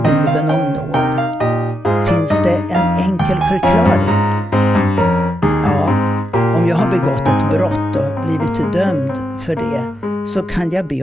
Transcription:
0.04 0.93 D#3 medium
0.04 0.33 C4 medium
0.04 0.93 C5 medium
0.04 0.27 D#5 medium
0.27 0.49 F5 medium
0.49 0.78 C#4 medium
0.49 0.78 G5 medium
0.94 1.22 C3 medium
0.94 1.82 D#4 medium
0.94 1.22 A#4 medium
0.94 1.17 G5 medium
1.18 1.40 F5 medium
1.40 1.68 A#2 medium
1.40 1.68 G4 medium
1.40 1.68 D#5 medium
1.85 2.13 G#2 medium
1.85 2.13 F4 medium
1.85 3.60 G#4 medium
1.85 2.07 C5 medium
2.08 2.29 D5 medium
2.30 2.58 G2 medium
2.30 3.61 D#4 medium
2.30 2.58 D#5 medium
2.74 3.02 F2 medium
2.74 3.02 F5 medium
3.19 3.47 D#2 medium
3.19 3.41 G5 medium
3.41 3.61 G#5 medium
3.63 3.85 F2 loud
3.63 4.50 C#4 medium
3.63 4.50 F4 medium
3.63 3.91 G#5 medium
3.85 4.08 G2 medium
4.08 4.36 G#2 medium
4.08 7.22 A#5 medium
4.52 4.75 G#2 medium
4.52 4.81 C4 medium
4.52 4.81 C5 medium
4.75 4.97 G2 loud
4.97 5.26 F2 medium
4.97 5.26 C#4 medium
4.97 5.26 A#4 medium
5.42 5.65 D#2 medium
5.42 5.71 D#4 medium
5.42 6.31 G#4 medium
5.65 5.88 G2 medium
5.87 6.16 G#2 medium
5.87 6.16 C4 medium
6.33 6.62 A#2 medium
6.33 7.23 A#3 medium
6.33 6.62 G4 medium
6.78 7.02 C3 medium
6.78 7.08 F4 medium
7.02 7.25 C#3 medium
7.25 10.47 G#2 medium
7.25 7.48 C4 medium
7.25 7.70 D#4 medium
7.25 10.47 G#5 medium
7.48 7.72 C#4 medium
7.71 7.94 D#4 medium
7.94 8.18 C#4 medium
8.17 8.41 C4 medium
8.40 8.64 A#3 medium
8.63 8.87 G#3 medium
8.86 9.10 C#4 medium
9.09 9.39 C4 medium
9.57 9.86 A#3 medium
10.03 10.93 G#3 medium

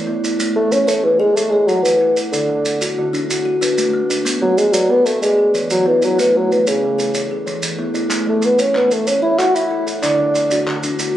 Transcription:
0.00 0.23 E3 medium
0.00 0.23 D5 medium
0.07 0.39 B3 medium
0.07 0.22 E4 medium
0.23 0.56 E4 medium
0.23 maracas medium
0.39 0.72 A3 medium
0.39 maracas medium
0.56 0.74 A3 medium
0.56 0.88 A3 medium
0.72 0.89 C#4 loud
0.72 maracas medium
0.87 1.06 A3 medium
0.87 1.20 C#5 medium
0.87 maracas medium
1.03 1.21 E3 medium
1.03 1.36 A3 medium
1.03 1.35 C#5 medium
1.19 1.36 G#3 loud
1.19 1.52 A4 medium
1.35 1.51 A3 medium
1.35 1.69 C#5 medium
1.35 maracas medium
1.50 1.68 G#3 medium
1.50 2.01 C#5 medium
1.67 1.84 F#3 medium
1.67 2.01 A4 medium
1.67 2.17 F#5 medium
1.67 maracas medium
1.83 2.16 E3 medium
1.83 2.17 E4 medium
1.83 maracas medium
2.01 2.33 E4 medium
2.01 2.16 A4 medium
2.17 2.65 A4 medium
2.17 maracas medium
2.32 2.93 D3 medium
2.32 2.65 D3 medium
2.32 maracas medium
2.49 2.81 D3 medium
2.65 maracas medium
2.81 3.30 D4 medium
2.81 3.13 F#4 medium
2.81 maracas medium
2.98 3.30 D3 medium
2.98 3.29 F#4 medium
3.13 3.46 D4 medium
3.13 maracas medium
3.30 3.62 F#4 medium
3.30 maracas medium
3.45 3.94 F#4 medium
3.61 3.94 D4 medium
3.61 4.10 B4 medium
3.61 maracas medium
3.77 4.10 A3 medium
3.77 maracas medium
3.93 4.26 A3 medium
4.10 4.58 D4 medium
4.10 maracas medium
4.25 4.58 B3 medium
4.25 maracas medium
4.41 4.59 F#3 medium
4.41 4.74 B3 medium
4.58 4.74 G#3 loud
4.58 maracas medium
4.73 4.92 F#3 loud
4.73 5.22 B4 medium
4.73 5.06 D5 medium
4.73 maracas medium
4.90 5.22 B3 medium
4.90 5.07 B3 loud
4.90 5.21 D5 medium
5.05 5.21 A3 loud
5.05 5.22 B4 medium
5.05 maracas medium
5.22 5.52 G#3 medium
5.22 5.38 D5 medium
5.22 maracas medium
5.38 5.86 G#4 medium
5.54 5.86 E3 medium
5.54 6.03 C#5 medium
5.54 maracas medium
5.70 6.02 E3 medium
5.70 5.89 F#3 medium
5.70 maracas medium
5.86 6.06 E3 medium
5.86 6.18 B3 medium
5.86 6.02 E4 medium
6.02 6.21 F#3 medium
6.02 6.35 E4 medium
6.02 maracas medium
6.18 6.38 E3 medium
6.18 6.51 A3 medium
6.18 maracas medium
6.35 6.54 F#3 medium
6.35 6.67 A3 medium
6.52 6.67 E3 medium
6.52 maracas medium
6.67 7.27 C#3 medium
6.67 7.15 A4 medium
6.67 6.99 C#5 medium
6.67 maracas medium
6.83 7.15 A3 medium
6.83 7.13 C#5 medium
6.98 7.15 A4 medium
6.98 maracas medium
7.14 7.31 C#5 medium
7.14 maracas medium
7.31 7.79 G#4 medium
7.46 7.79 E3 medium
7.46 7.95 C#5 medium
7.46 maracas medium
7.62 7.95 E3 medium
7.62 maracas medium
7.78 8.11 B3 medium
7.78 7.93 E4 medium
7.94 8.26 E4 medium
7.94 maracas medium
8.10 8.42 A3 medium
8.10 clap medium
8.10 maracas medium
8.26 8.59 A3 medium
8.26 8.47 A3 medium
8.42 8.62 B3 medium
8.42 clap soft
8.42 maracas soft
8.59 8.79 C#4 medium
8.59 9.07 A4 medium
8.59 8.91 C#5 medium
8.59 clap soft
8.59 maracas medium
8.75 9.07 A3 medium
8.75 8.94 B3 medium
8.75 9.06 C#5 medium
8.75 clap medium
8.91 9.09 A3 medium
8.91 9.23 A4 medium
8.91 maracas medium
9.07 9.22 C#4 medium
9.07 9.39 C#5 medium
9.07 maracas medium
9.22 9.40 E4 loud
9.22 9.71 C#5 medium
9.39 9.56 F#4 loud
9.39 9.71 A4 medium
9.39 9.87 F#5 medium
9.39 clap medium
9.39 maracas medium
9.55 9.87 E4 medium
9.55 9.87 E4 loud
9.55 maracas medium
9.71 10.03 E4 medium
9.71 9.85 A4 medium
9.87 10.35 A4 medium
9.87 maracas medium
10.02 10.35 D3 medium
10.02 10.63 D4 medium
10.02 clap medium
10.02 maracas medium
10.19 10.51 D3 medium
10.35 clap soft
10.35 maracas medium
10.51 10.99 D4 medium
10.51 10.83 F#4 medium
10.51 clap soft
10.51 maracas medium
10.67 10.99 D3 medium
10.67 10.98 F#4 medium
10.67 clap medium
10.83 11.15 D4 medium
10.83 maracas medium
10.99 11.16 F#4 medium
10.99 maracas medium

